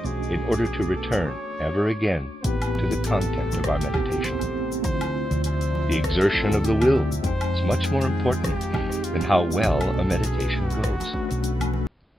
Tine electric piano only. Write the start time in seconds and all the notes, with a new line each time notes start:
0.03 A3 C#4 D4 F#4
2.43 B3 C4 E4 G4
3.94 B3 C4 E4 G4
4.82 A3 C4 E4 F4
6.33 A3 C4 E4 F4
7.22 G#3 C4 D#4 G5
8.73 G#3 C4 D#4 G4
9.62 A3 C#4 D4 F#4
11.13 A3 C#4 D4 F#4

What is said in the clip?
in order to return ever again to the content of our meditation. The exertion of the will is much more important than how well a meditation goes.